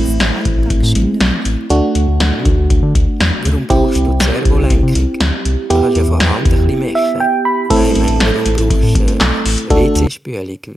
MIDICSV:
0, 0, Header, 1, 4, 480
1, 0, Start_track
1, 0, Tempo, 500000
1, 1635, Time_signature, 4, 2, 24, 8
1, 9669, End_track
2, 0, Start_track
2, 0, Title_t, "FM electric piano"
2, 0, Program_c, 0, 5
2, 0, Note_on_c, 0, 57, 74
2, 0, Note_on_c, 0, 60, 68
2, 0, Note_on_c, 0, 64, 82
2, 1597, Note_off_c, 0, 57, 0
2, 1597, Note_off_c, 0, 60, 0
2, 1597, Note_off_c, 0, 64, 0
2, 1635, Note_on_c, 0, 62, 68
2, 1636, Note_on_c, 0, 57, 76
2, 1636, Note_on_c, 0, 66, 83
2, 3517, Note_off_c, 0, 57, 0
2, 3517, Note_off_c, 0, 62, 0
2, 3517, Note_off_c, 0, 66, 0
2, 3551, Note_on_c, 0, 64, 70
2, 3552, Note_on_c, 0, 60, 80
2, 3552, Note_on_c, 0, 67, 82
2, 5435, Note_off_c, 0, 60, 0
2, 5435, Note_off_c, 0, 64, 0
2, 5435, Note_off_c, 0, 67, 0
2, 5472, Note_on_c, 0, 59, 75
2, 5473, Note_on_c, 0, 67, 87
2, 5474, Note_on_c, 0, 64, 73
2, 6674, Note_on_c, 0, 76, 74
2, 6898, Note_off_c, 0, 76, 0
2, 6916, Note_on_c, 0, 79, 78
2, 7139, Note_off_c, 0, 79, 0
2, 7154, Note_on_c, 0, 83, 71
2, 7355, Note_off_c, 0, 59, 0
2, 7356, Note_off_c, 0, 64, 0
2, 7356, Note_off_c, 0, 67, 0
2, 7378, Note_off_c, 0, 83, 0
2, 7394, Note_on_c, 0, 57, 79
2, 7394, Note_on_c, 0, 60, 70
2, 7394, Note_on_c, 0, 64, 72
2, 7395, Note_on_c, 0, 69, 88
2, 9276, Note_off_c, 0, 57, 0
2, 9276, Note_off_c, 0, 60, 0
2, 9276, Note_off_c, 0, 64, 0
2, 9276, Note_off_c, 0, 69, 0
2, 9317, Note_on_c, 0, 57, 82
2, 9317, Note_on_c, 0, 62, 75
2, 9317, Note_on_c, 0, 66, 71
2, 9317, Note_on_c, 0, 69, 84
2, 9669, Note_off_c, 0, 57, 0
2, 9669, Note_off_c, 0, 62, 0
2, 9669, Note_off_c, 0, 66, 0
2, 9669, Note_off_c, 0, 69, 0
2, 9669, End_track
3, 0, Start_track
3, 0, Title_t, "Analog synth bass"
3, 0, Program_c, 1, 38
3, 73, Note_on_c, 1, 33, 98
3, 180, Note_off_c, 1, 33, 0
3, 194, Note_on_c, 1, 33, 105
3, 300, Note_off_c, 1, 33, 0
3, 437, Note_on_c, 1, 33, 92
3, 542, Note_off_c, 1, 33, 0
3, 555, Note_on_c, 1, 33, 89
3, 661, Note_off_c, 1, 33, 0
3, 675, Note_on_c, 1, 33, 105
3, 781, Note_off_c, 1, 33, 0
3, 795, Note_on_c, 1, 45, 95
3, 901, Note_off_c, 1, 45, 0
3, 915, Note_on_c, 1, 33, 101
3, 1021, Note_off_c, 1, 33, 0
3, 1155, Note_on_c, 1, 35, 89
3, 1261, Note_off_c, 1, 35, 0
3, 1394, Note_on_c, 1, 33, 90
3, 1500, Note_off_c, 1, 33, 0
3, 1633, Note_on_c, 1, 38, 112
3, 1740, Note_off_c, 1, 38, 0
3, 1874, Note_on_c, 1, 38, 102
3, 1980, Note_off_c, 1, 38, 0
3, 1995, Note_on_c, 1, 38, 93
3, 2101, Note_off_c, 1, 38, 0
3, 2115, Note_on_c, 1, 38, 108
3, 2221, Note_off_c, 1, 38, 0
3, 2356, Note_on_c, 1, 38, 103
3, 2462, Note_off_c, 1, 38, 0
3, 2472, Note_on_c, 1, 38, 93
3, 2579, Note_off_c, 1, 38, 0
3, 2595, Note_on_c, 1, 38, 108
3, 2701, Note_off_c, 1, 38, 0
3, 2713, Note_on_c, 1, 50, 92
3, 2820, Note_off_c, 1, 50, 0
3, 2834, Note_on_c, 1, 38, 102
3, 2940, Note_off_c, 1, 38, 0
3, 3074, Note_on_c, 1, 40, 89
3, 3180, Note_off_c, 1, 40, 0
3, 3315, Note_on_c, 1, 38, 89
3, 3421, Note_off_c, 1, 38, 0
3, 3555, Note_on_c, 1, 36, 101
3, 3661, Note_off_c, 1, 36, 0
3, 3794, Note_on_c, 1, 36, 101
3, 3900, Note_off_c, 1, 36, 0
3, 3913, Note_on_c, 1, 36, 98
3, 4020, Note_off_c, 1, 36, 0
3, 4034, Note_on_c, 1, 36, 101
3, 4140, Note_off_c, 1, 36, 0
3, 4275, Note_on_c, 1, 36, 101
3, 4381, Note_off_c, 1, 36, 0
3, 4394, Note_on_c, 1, 36, 92
3, 4500, Note_off_c, 1, 36, 0
3, 4515, Note_on_c, 1, 36, 119
3, 4621, Note_off_c, 1, 36, 0
3, 4634, Note_on_c, 1, 48, 89
3, 4740, Note_off_c, 1, 48, 0
3, 4755, Note_on_c, 1, 36, 107
3, 4861, Note_off_c, 1, 36, 0
3, 4995, Note_on_c, 1, 38, 94
3, 5101, Note_off_c, 1, 38, 0
3, 5235, Note_on_c, 1, 36, 84
3, 5341, Note_off_c, 1, 36, 0
3, 5475, Note_on_c, 1, 40, 108
3, 5581, Note_off_c, 1, 40, 0
3, 5716, Note_on_c, 1, 40, 94
3, 5821, Note_off_c, 1, 40, 0
3, 5837, Note_on_c, 1, 40, 96
3, 5942, Note_off_c, 1, 40, 0
3, 5957, Note_on_c, 1, 40, 97
3, 6062, Note_off_c, 1, 40, 0
3, 6196, Note_on_c, 1, 40, 102
3, 6302, Note_off_c, 1, 40, 0
3, 6317, Note_on_c, 1, 40, 97
3, 6422, Note_off_c, 1, 40, 0
3, 7397, Note_on_c, 1, 33, 103
3, 7502, Note_off_c, 1, 33, 0
3, 7636, Note_on_c, 1, 33, 94
3, 7742, Note_off_c, 1, 33, 0
3, 7756, Note_on_c, 1, 33, 99
3, 7861, Note_off_c, 1, 33, 0
3, 7876, Note_on_c, 1, 33, 111
3, 7981, Note_off_c, 1, 33, 0
3, 8117, Note_on_c, 1, 33, 96
3, 8222, Note_off_c, 1, 33, 0
3, 8237, Note_on_c, 1, 33, 96
3, 8342, Note_off_c, 1, 33, 0
3, 8355, Note_on_c, 1, 33, 112
3, 8461, Note_off_c, 1, 33, 0
3, 8477, Note_on_c, 1, 45, 98
3, 8582, Note_off_c, 1, 45, 0
3, 8594, Note_on_c, 1, 33, 101
3, 8700, Note_off_c, 1, 33, 0
3, 8836, Note_on_c, 1, 35, 91
3, 8942, Note_off_c, 1, 35, 0
3, 9076, Note_on_c, 1, 33, 90
3, 9181, Note_off_c, 1, 33, 0
3, 9316, Note_on_c, 1, 38, 118
3, 9421, Note_off_c, 1, 38, 0
3, 9554, Note_on_c, 1, 38, 101
3, 9660, Note_off_c, 1, 38, 0
3, 9669, End_track
4, 0, Start_track
4, 0, Title_t, "Drums"
4, 193, Note_on_c, 9, 42, 75
4, 194, Note_on_c, 9, 38, 100
4, 289, Note_off_c, 9, 42, 0
4, 290, Note_off_c, 9, 38, 0
4, 435, Note_on_c, 9, 42, 69
4, 436, Note_on_c, 9, 36, 89
4, 531, Note_off_c, 9, 42, 0
4, 532, Note_off_c, 9, 36, 0
4, 674, Note_on_c, 9, 42, 64
4, 675, Note_on_c, 9, 36, 82
4, 770, Note_off_c, 9, 42, 0
4, 771, Note_off_c, 9, 36, 0
4, 915, Note_on_c, 9, 42, 82
4, 1011, Note_off_c, 9, 42, 0
4, 1156, Note_on_c, 9, 42, 67
4, 1157, Note_on_c, 9, 38, 109
4, 1252, Note_off_c, 9, 42, 0
4, 1253, Note_off_c, 9, 38, 0
4, 1395, Note_on_c, 9, 42, 73
4, 1491, Note_off_c, 9, 42, 0
4, 1635, Note_on_c, 9, 42, 78
4, 1731, Note_off_c, 9, 42, 0
4, 1874, Note_on_c, 9, 42, 68
4, 1970, Note_off_c, 9, 42, 0
4, 2115, Note_on_c, 9, 42, 75
4, 2116, Note_on_c, 9, 38, 107
4, 2211, Note_off_c, 9, 42, 0
4, 2212, Note_off_c, 9, 38, 0
4, 2356, Note_on_c, 9, 36, 90
4, 2356, Note_on_c, 9, 42, 67
4, 2452, Note_off_c, 9, 36, 0
4, 2452, Note_off_c, 9, 42, 0
4, 2595, Note_on_c, 9, 36, 89
4, 2595, Note_on_c, 9, 42, 66
4, 2691, Note_off_c, 9, 36, 0
4, 2691, Note_off_c, 9, 42, 0
4, 2833, Note_on_c, 9, 36, 92
4, 2835, Note_on_c, 9, 42, 83
4, 2929, Note_off_c, 9, 36, 0
4, 2931, Note_off_c, 9, 42, 0
4, 3076, Note_on_c, 9, 42, 69
4, 3077, Note_on_c, 9, 38, 110
4, 3172, Note_off_c, 9, 42, 0
4, 3173, Note_off_c, 9, 38, 0
4, 3315, Note_on_c, 9, 42, 74
4, 3411, Note_off_c, 9, 42, 0
4, 3554, Note_on_c, 9, 42, 78
4, 3555, Note_on_c, 9, 36, 106
4, 3650, Note_off_c, 9, 42, 0
4, 3651, Note_off_c, 9, 36, 0
4, 3794, Note_on_c, 9, 42, 67
4, 3890, Note_off_c, 9, 42, 0
4, 4033, Note_on_c, 9, 42, 75
4, 4034, Note_on_c, 9, 38, 105
4, 4129, Note_off_c, 9, 42, 0
4, 4130, Note_off_c, 9, 38, 0
4, 4275, Note_on_c, 9, 42, 70
4, 4276, Note_on_c, 9, 36, 95
4, 4371, Note_off_c, 9, 42, 0
4, 4372, Note_off_c, 9, 36, 0
4, 4514, Note_on_c, 9, 36, 84
4, 4515, Note_on_c, 9, 42, 67
4, 4610, Note_off_c, 9, 36, 0
4, 4611, Note_off_c, 9, 42, 0
4, 4756, Note_on_c, 9, 42, 83
4, 4852, Note_off_c, 9, 42, 0
4, 4997, Note_on_c, 9, 38, 109
4, 4997, Note_on_c, 9, 42, 70
4, 5093, Note_off_c, 9, 38, 0
4, 5093, Note_off_c, 9, 42, 0
4, 5236, Note_on_c, 9, 42, 77
4, 5332, Note_off_c, 9, 42, 0
4, 5476, Note_on_c, 9, 42, 80
4, 5572, Note_off_c, 9, 42, 0
4, 5715, Note_on_c, 9, 42, 68
4, 5811, Note_off_c, 9, 42, 0
4, 5954, Note_on_c, 9, 42, 78
4, 5955, Note_on_c, 9, 38, 105
4, 6050, Note_off_c, 9, 42, 0
4, 6051, Note_off_c, 9, 38, 0
4, 6197, Note_on_c, 9, 36, 92
4, 6197, Note_on_c, 9, 42, 68
4, 6293, Note_off_c, 9, 36, 0
4, 6293, Note_off_c, 9, 42, 0
4, 7397, Note_on_c, 9, 36, 110
4, 7397, Note_on_c, 9, 42, 85
4, 7397, Note_on_c, 9, 49, 99
4, 7493, Note_off_c, 9, 36, 0
4, 7493, Note_off_c, 9, 42, 0
4, 7493, Note_off_c, 9, 49, 0
4, 7636, Note_on_c, 9, 42, 70
4, 7732, Note_off_c, 9, 42, 0
4, 7755, Note_on_c, 9, 42, 57
4, 7851, Note_off_c, 9, 42, 0
4, 7875, Note_on_c, 9, 42, 78
4, 7876, Note_on_c, 9, 38, 108
4, 7971, Note_off_c, 9, 42, 0
4, 7972, Note_off_c, 9, 38, 0
4, 8118, Note_on_c, 9, 42, 71
4, 8214, Note_off_c, 9, 42, 0
4, 8235, Note_on_c, 9, 42, 54
4, 8331, Note_off_c, 9, 42, 0
4, 8356, Note_on_c, 9, 36, 92
4, 8357, Note_on_c, 9, 42, 69
4, 8452, Note_off_c, 9, 36, 0
4, 8453, Note_off_c, 9, 42, 0
4, 8594, Note_on_c, 9, 36, 97
4, 8596, Note_on_c, 9, 42, 84
4, 8690, Note_off_c, 9, 36, 0
4, 8692, Note_off_c, 9, 42, 0
4, 8715, Note_on_c, 9, 42, 58
4, 8811, Note_off_c, 9, 42, 0
4, 8838, Note_on_c, 9, 42, 70
4, 8839, Note_on_c, 9, 38, 108
4, 8839, Note_on_c, 9, 39, 96
4, 8934, Note_off_c, 9, 42, 0
4, 8935, Note_off_c, 9, 38, 0
4, 8935, Note_off_c, 9, 39, 0
4, 9077, Note_on_c, 9, 46, 81
4, 9173, Note_off_c, 9, 46, 0
4, 9195, Note_on_c, 9, 42, 56
4, 9291, Note_off_c, 9, 42, 0
4, 9316, Note_on_c, 9, 36, 112
4, 9316, Note_on_c, 9, 42, 81
4, 9412, Note_off_c, 9, 36, 0
4, 9412, Note_off_c, 9, 42, 0
4, 9555, Note_on_c, 9, 42, 70
4, 9651, Note_off_c, 9, 42, 0
4, 9669, End_track
0, 0, End_of_file